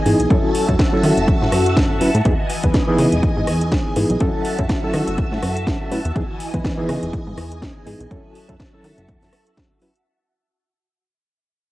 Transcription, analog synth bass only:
0.06 0.15 G#2 medium
0.20 0.26 B1 medium
0.30 0.39 F#2 loud
0.69 0.75 F#2 loud
1.04 1.12 D#3 loud
1.17 1.31 F#1 medium
1.42 1.48 A2 loud
1.52 2.03 F#2 medium
2.01 2.10 F#1 medium
2.15 2.21 A2 medium
2.26 2.34 E2 loud
2.64 2.70 E2 loud
2.99 3.07 C#3 loud
3.13 3.23 E1 medium
3.23 3.34 G#2 soft
3.37 3.43 G#2 loud
3.47 3.77 E2 medium
3.96 4.05 G#2 medium
4.10 4.17 B1 medium
4.21 4.29 F#2 loud
4.59 4.65 F#2 loud
4.94 5.03 D#3 loud
5.08 5.22 F#1 medium
5.32 5.39 A2 loud
5.43 5.73 F#2 medium
5.91 6.00 A2 medium
6.05 6.12 E2 medium
6.16 6.24 E2 loud
6.54 6.61 E2 loud
6.89 6.98 C#3 loud
7.03 7.13 E1 medium
7.27 7.34 G#2 loud
7.37 7.67 E2 medium
7.87 7.95 G#2 medium
8.00 8.07 B1 medium
8.11 8.20 F#2 loud
8.49 8.56 F#2 loud
8.84 8.93 D#3 loud
8.98 9.08 F#1 medium
9.09 9.17 E2 loud
9.22 9.29 F#2 medium

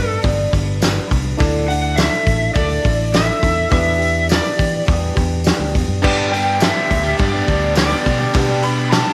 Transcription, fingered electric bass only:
0.00 0.18 G2 medium
0.24 0.46 G1 loud
0.53 0.98 G1 medium
1.12 1.34 C2 medium
1.41 2.08 D2 loud
2.27 2.49 A1 medium
2.55 2.78 D2 loud
2.85 3.30 A1 loud
3.43 3.65 E2 medium
3.72 4.39 E2 loud
4.59 4.81 E3 medium
4.88 5.10 E2 loud
5.17 5.50 E2 medium
5.59 5.72 D2 medium
5.75 5.87 E2 medium
5.88 6.01 F#2 medium
6.04 6.71 G2 loud
6.90 7.13 D2 medium
7.20 7.42 G2 loud
7.48 7.93 D2 loud
8.06 8.28 B2 medium
8.35 9.02 B2 loud

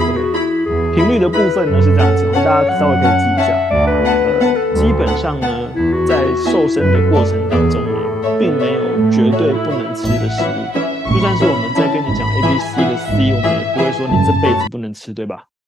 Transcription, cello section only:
0.67 0.94 E2 soft
1.67 1.94 F#2 medium
2.71 2.98 F#2 medium
3.71 3.99 D2 medium
4.73 5.01 D2 medium
5.75 6.03 E2 medium
6.79 7.08 F#2 soft
7.51 7.81 E2 soft
7.86 8.17 A2 soft
8.96 9.26 A2 soft
10.05 10.32 A2 medium
11.08 11.34 A2 medium
12.09 12.36 G#2 soft
13.11 13.37 G#2 medium
14.11 14.38 F#2 medium

